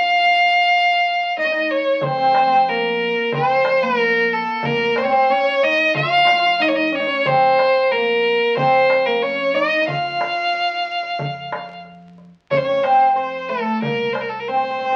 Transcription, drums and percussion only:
2.01 darbuka dum medium
2.35 darbuka tek medium
2.51 darbuka ka soft
2.67 darbuka ka soft
3.16 darbuka ka soft
3.32 darbuka dum medium
3.65 darbuka tek medium
3.82 darbuka ka soft
3.98 darbuka ka soft
4.31 darbuka ka soft
4.63 darbuka dum medium
4.96 darbuka tek medium
5.13 darbuka ka soft
5.29 darbuka ka soft
5.78 darbuka ka soft
5.95 darbuka dum medium
6.27 darbuka tek medium
6.44 darbuka ka soft
6.60 darbuka ka soft
6.93 darbuka ka soft
7.26 darbuka dum medium
7.42 darbuka ka soft
7.59 darbuka tek medium
7.75 darbuka ka soft
7.91 darbuka ka soft
8.41 darbuka ka soft
8.57 darbuka dum medium
8.90 darbuka tek medium
9.06 darbuka ka soft
9.23 darbuka ka soft
9.55 darbuka ka soft
9.88 darbuka dum medium
10.05 darbuka ka soft
10.21 darbuka tek medium
10.37 darbuka ka soft
10.54 darbuka ka soft
11.03 darbuka ka soft
11.19 darbuka dum medium
11.52 darbuka tek medium
11.69 darbuka ka soft
11.85 darbuka ka soft
12.18 darbuka ka soft
12.51 darbuka dum medium
12.84 darbuka tek medium
13.66 darbuka ka soft
13.82 darbuka dum medium
14.15 darbuka tek medium
14.31 darbuka ka soft
14.48 darbuka ka soft
14.81 darbuka ka soft

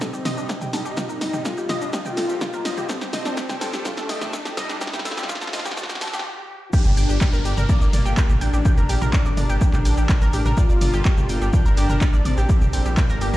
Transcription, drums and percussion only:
0.01 kick loud
0.01 snare medium
0.01 shaker medium
0.14 shaker soft
0.25 snare medium
0.25 mid tom medium
0.25 open hi-hat loud
0.25 shaker medium
0.38 shaker soft
0.49 kick loud
0.49 snare medium
0.49 shaker medium
0.61 mid tom loud
0.61 shaker soft
0.73 snare medium
0.73 open hi-hat loud
0.73 shaker medium
0.85 shaker soft
0.97 kick loud
0.97 snare medium
0.97 mid tom loud
0.97 shaker medium
1.09 shaker soft
1.21 snare medium
1.21 open hi-hat loud
1.21 shaker medium
1.33 mid tom loud
1.33 shaker soft
1.45 kick loud
1.45 snare medium
1.45 shaker medium
1.57 shaker soft
1.69 snare medium
1.69 mid tom loud
1.69 open hi-hat medium
1.69 shaker medium
1.81 shaker soft
1.93 kick loud
1.93 snare medium
1.93 shaker medium
2.05 mid tom loud
2.05 shaker soft
2.17 snare medium
2.17 open hi-hat loud
2.17 shaker medium
2.29 shaker soft
2.41 kick loud
2.41 snare medium
2.41 mid tom loud
2.41 shaker medium
2.53 shaker soft
2.65 snare medium
2.65 open hi-hat medium
2.65 shaker medium
2.77 mid tom medium
2.77 shaker soft
2.89 kick loud
2.89 snare medium
2.89 shaker medium
3.01 snare medium
3.01 shaker soft
3.13 snare medium
3.13 mid tom loud
3.13 open hi-hat loud
3.13 shaker medium
3.25 snare medium
3.25 shaker soft
3.37 kick loud
3.37 snare medium
3.37 shaker medium
3.49 snare medium
3.49 mid tom medium
3.49 shaker soft
3.61 snare loud
3.61 open hi-hat medium
3.61 shaker medium
3.73 snare medium
3.73 shaker soft
3.85 kick loud
3.85 snare loud
3.85 mid tom loud
3.85 shaker medium
3.97 snare medium
3.97 shaker soft
4.09 snare loud
4.09 open hi-hat loud
4.09 shaker medium
4.21 snare medium
4.21 mid tom loud
4.21 shaker soft
4.33 kick loud
4.33 snare loud
4.33 shaker medium
4.45 snare medium
4.45 shaker soft
4.57 snare loud
4.57 mid tom loud
4.57 open hi-hat medium
4.57 shaker medium
4.69 snare medium
4.69 shaker soft
4.81 kick loud
4.81 snare loud
4.81 shaker medium
4.87 snare medium
4.93 snare medium
4.93 mid tom loud
4.93 shaker soft
4.99 snare medium
5.05 snare loud
5.05 open hi-hat loud
5.05 shaker medium
5.11 snare medium
5.17 snare medium
5.17 shaker soft
5.23 snare medium
5.29 kick loud
5.29 snare loud
5.29 mid tom loud
5.29 shaker medium
5.35 snare medium
5.41 snare medium
5.41 shaker soft
5.47 snare medium
5.53 snare loud
5.53 open hi-hat medium
5.53 shaker medium
5.59 snare medium
5.65 snare loud
5.65 mid tom loud
5.65 shaker medium
5.71 snare loud
5.77 kick loud
5.77 snare loud
5.77 shaker medium
5.83 snare medium
5.89 snare loud
5.89 shaker medium
5.95 snare loud
6.01 snare loud
6.01 mid tom loud
6.01 open hi-hat loud
6.01 shaker medium
6.07 snare loud
6.13 snare loud
6.13 shaker soft
6.19 snare loud
6.73 kick loud
6.73 crash loud
6.73 shaker medium
6.85 mid tom medium
6.85 shaker soft
6.97 open hi-hat loud
6.97 shaker medium
7.09 shaker medium
7.21 kick loud
7.21 clap loud
7.21 mid tom medium
7.21 shaker medium
7.33 shaker soft
7.45 open hi-hat loud
7.45 shaker medium
7.57 mid tom medium
7.57 shaker soft
7.69 kick loud
7.69 shaker medium
7.81 shaker soft
7.93 mid tom loud
7.93 open hi-hat loud
7.93 shaker medium
8.06 shaker soft
8.17 kick loud
8.17 clap loud
8.17 shaker medium
8.29 mid tom loud
8.29 shaker soft
8.41 open hi-hat medium
8.41 shaker medium
8.54 shaker soft
8.65 kick loud
8.65 mid tom medium
8.65 shaker medium
8.78 shaker soft
8.89 open hi-hat loud
8.89 shaker medium
9.02 mid tom medium
9.02 shaker soft
9.13 kick loud
9.13 clap loud
9.13 shaker medium
9.26 shaker soft
9.37 mid tom medium
9.37 open hi-hat loud
9.37 shaker medium
9.49 shaker soft
9.61 kick loud
9.61 shaker medium
9.73 clap soft
9.73 mid tom medium
9.73 shaker soft
9.85 open hi-hat loud
9.85 shaker medium
9.97 shaker soft
10.09 kick loud
10.09 clap loud
10.09 mid tom medium
10.09 shaker medium
10.21 shaker soft
10.33 open hi-hat loud
10.33 shaker medium
10.46 mid tom medium
10.46 shaker soft
10.57 kick loud
10.57 shaker medium
10.70 shaker soft
10.81 mid tom medium
10.81 open hi-hat loud
10.81 shaker medium
10.93 shaker soft
11.05 kick loud
11.05 clap loud
11.05 shaker medium
11.18 mid tom medium
11.18 shaker soft
11.29 open hi-hat loud
11.29 shaker medium
11.42 shaker soft
11.53 kick loud
11.53 mid tom medium
11.53 shaker medium
11.66 shaker soft
11.77 open hi-hat loud
11.77 shaker medium
11.89 mid tom medium
11.89 shaker soft
12.01 kick loud
12.01 clap loud
12.01 shaker medium
12.13 shaker soft
12.25 mid tom medium
12.25 open hi-hat loud
12.25 shaker medium
12.38 shaker soft
12.49 kick loud
12.49 shaker medium
12.61 mid tom medium
12.61 shaker soft
12.73 open hi-hat loud
12.73 shaker medium
12.85 shaker soft
12.97 kick loud
12.97 clap loud
12.97 mid tom medium
12.97 shaker medium
13.09 shaker soft
13.21 open hi-hat medium
13.21 shaker medium

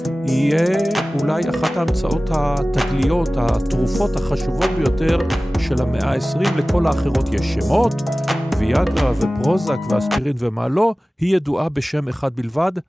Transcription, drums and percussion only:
0.05 closed hi-hat medium
0.28 open hi-hat medium
0.51 closed hi-hat soft
0.58 closed hi-hat medium
0.66 closed hi-hat medium
0.74 closed hi-hat medium
0.79 closed hi-hat medium
0.85 closed hi-hat medium
0.91 closed hi-hat medium
0.96 clap loud
0.96 closed hi-hat medium
1.19 closed hi-hat medium
1.43 closed hi-hat medium
1.54 cross-stick medium
1.65 clap loud
1.65 closed hi-hat medium
1.88 kick loud
1.88 closed hi-hat medium
2.11 closed hi-hat medium
2.34 closed hi-hat medium
2.57 closed hi-hat medium
2.80 clap loud
2.80 closed hi-hat medium
3.02 kick medium
3.02 closed hi-hat medium
3.26 closed hi-hat medium
3.48 kick medium
3.48 closed hi-hat medium
3.54 closed hi-hat medium
3.60 closed hi-hat medium
3.66 closed hi-hat soft
3.72 closed hi-hat medium
3.94 open hi-hat medium
4.17 closed hi-hat medium
4.40 closed hi-hat medium
4.63 clap loud
4.63 closed hi-hat medium
4.86 kick medium
4.86 closed hi-hat medium
5.09 kick medium
5.09 closed hi-hat medium
5.20 cross-stick medium
5.31 kick medium
5.31 clap loud
5.31 closed hi-hat medium
5.55 kick loud
5.55 closed hi-hat medium
5.77 closed hi-hat medium
6.00 closed hi-hat medium
6.23 closed hi-hat medium
6.46 clap loud
6.46 closed hi-hat medium
6.69 kick medium
6.69 closed hi-hat medium
6.92 closed hi-hat medium
7.15 kick medium
7.15 closed hi-hat medium
7.21 closed hi-hat medium
7.26 closed hi-hat medium
7.32 closed hi-hat soft
7.38 closed hi-hat medium
7.61 open hi-hat medium
7.84 closed hi-hat soft
7.91 closed hi-hat medium
7.99 closed hi-hat medium
8.07 closed hi-hat medium
8.12 closed hi-hat medium
8.18 closed hi-hat medium
8.24 closed hi-hat medium
8.29 clap loud
8.29 closed hi-hat medium
8.52 kick medium
8.52 closed hi-hat medium
8.75 kick medium
8.75 closed hi-hat medium
8.87 cross-stick loud
8.98 kick medium
8.98 clap loud
8.98 closed hi-hat medium
9.21 closed hi-hat medium
9.44 closed hi-hat medium
9.67 closed hi-hat medium
9.90 closed hi-hat medium
10.12 clap loud
10.12 closed hi-hat medium

